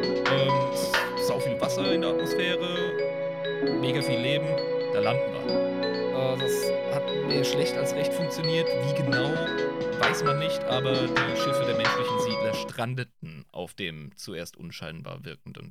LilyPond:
<<
  \new Staff \with { instrumentName = "Synth bell" } { \time 4/4 \key cis \minor \tempo 4 = 132 r4 b''2 r4 | r1 | r1 | r1 |
r1 | fis'''2~ fis'''8 e'''8 r4 | r4 dis'''4 cis'''8 b''4. | }
  \new Staff \with { instrumentName = "Vibraphone" } { \time 4/4 \key cis \minor b'8. cis''16 cis''4 b'8 b'8 cis''4 | b'8. gis'16 b'4 gis'8 cis''4 gis'8 | b'8. cis''16 cis''4 b'8 b'8 cis''8 r8 | cis''8. a'16 b'4 gis'8 cis''4 gis'8 |
b'8. cis''16 cis''4 b'8 b'8 cis''4 | b'8. gis'16 b'4 gis'8 cis''4 gis'8 | b'8. cis''16 cis''4 b'8 b'8 cis''8 r8 | }
  \new Staff \with { instrumentName = "Grand piano" } { \time 4/4 \key cis \minor <b, fis cis'>1 | <cis b e'>1 | <cis b e'>1 | <b, fis cis'>1 |
<b, fis cis'>1 | <cis b e'>1 | <cis b e'>1 | }
  \new Staff \with { instrumentName = "String section" } { \time 4/4 \key cis \minor << { <cis' b'>1 | <cis' b'>1~ | <cis' b'>1~ | <cis' b'>1~ |
<cis' b'>1~ | <cis' b'>1~ | <cis' b'>1 | } \\ { fis1 | e1~ | e1 | fis1~ |
fis1 | e1~ | e1 | } >> }
  \new Staff \with { instrumentName = "808-style bass" } { \clef bass \time 4/4 \key cis \minor b,,8. b,,4 b,,8. fis,16 b,,8 fis,16 b,8 | r1 | r1 | r1 |
r1 | cis,8 cis,8 r8 cis,4 cis,4 cis,8 | cis,8. cis,8 cis16 cis,16 cis,4 cis,8 b,,16 cis,8 | }
  \new DrumStaff \with { instrumentName = "Drums" } \drummode { \time 4/4 hh16 hh16 <hc hh>16 hh16 hh32 hh32 hh32 hh32 hho16 hh16 <hc hh>16 hh16 hh16 hh16 \tuplet 3/2 { hh16 r16 r16 hh16 hh16 hh16 } | r4 r4 r4 r4 | r4 r4 r4 r4 | r4 r4 r4 r4 |
r4 r4 r4 r4 | hh16 hh16 hh16 hh16 hh8 hh16 hh16 <hc hh>16 hh16 hh16 hh16 hh8 hh8 | hh16 hh16 <hc hh>16 hh16 hh8 hho16 hh16 <hc hh>16 hh16 hh16 hh16 hh8 hh8 | }
>>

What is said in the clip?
Ähm, sau viel Wasser in der Atmosphäre, mega viel Leben, da landen wir. Äh, das hat mehr schlecht als recht funktioniert. Wie genau, weiß man nicht, aber die Schiffe der menschlichen Siedler strandeten auf dem zuerst unscheinbar wirkenden